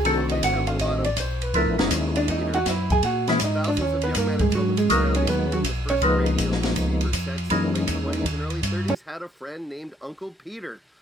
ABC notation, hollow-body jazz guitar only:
X:1
M:4/4
L:1/8
Q:"Swing" 1/4=161
K:F#mix
V:1 name="Hollow-body jazz guitar"
(3=A =c _e _g ^e _e =d c B | A D z [=D=d] [^D^d] [Ff] [Ee] [Gg] | [Ff] [Ee] [Dd] [=D=d] [Cc] [B,B] [A,A] [G,G] | [F,F] [G,G] [A,A] [Cc] [B,B] [F,F] z [Cc] |
[B,B] z6 z | z6 z [Cc] |]